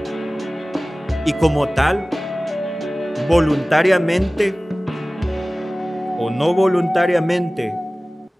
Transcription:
<<
  \new Staff \with { instrumentName = "Soft synth lead" } { \time 4/4 \key d \major \tempo 4 = 87 r4. e''4 fis''8 e''8 d''8~ | d''2. r8 fis''8~ | fis''1 | }
  \new Staff \with { instrumentName = "Tine electric piano" } { \time 4/4 \key d \major <a d' fis' cis''>2.~ <a d' fis' cis''>8 r8 | <a d' fis' a'>2.~ <a d' fis' a'>8 <a d' fis' cis''>8~ | <a d' fis' cis''>1 | }
  \new Staff \with { instrumentName = "Clean electric guitar" } { \time 4/4 \key d \major <d fis a cis'>8 <d fis a cis'>16 <fis a cis'>16 <d fis a cis'>8 <d fis a cis'>8. <fis a cis'>8. <d fis a cis'>8 <d fis a cis'>16 <fis a cis'>16 | <d fis a cis'>16 <fis a cis'>16 <d fis a cis'>16 <fis a cis'>16 <d fis a>8 <d fis a>8. <fis a>8. <d fis a cis'>8 <d fis a cis'>8~ | <d fis a cis'>1 | }
  \new DrumStaff \with { instrumentName = "Drums" } \drummode { \time 4/4 hh8 hh8 <hh sn>8 <hh bd>8 <hh bd>8 <hh bd>8 <hh sn>8 hh8 | hh8 <hh sn>16 bd16 <hh sn>8 hh8 <bd sn>16 sn8 tommh16 toml8 <bd cymr>8 | r4 r4 r4 r4 | }
>>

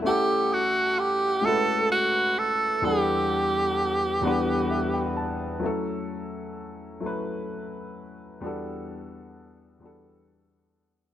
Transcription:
<<
  \new Staff \with { instrumentName = "Tenor saxophone" } { \time 6/8 \key fis \phrygian \tempo 4. = 43 g'8 fis'8 g'8 a'8 fis'8 a'8 | g'2~ g'8 r8 | r2. | r2. | }
  \new Staff \with { instrumentName = "Grand piano" } { \time 6/8 \key fis \phrygian << { r2. | r2 e''16 g''16 a''8 | r2. | r2. | } \\ { <a cis' e' a' fis''>4 r8 <gis a cis' e' fis' b'>4 r8 | <e, g b d' a' fis''>4 r8 <e, g b d' b' fis''>4 r8 | <fis a cis' e' a'>4 r8 <fis a cis' e' b'>4 r8 | <e, g b d' fis' a'>4 r8 <e, g b d' fis' a'>4 r8 | } >> }
>>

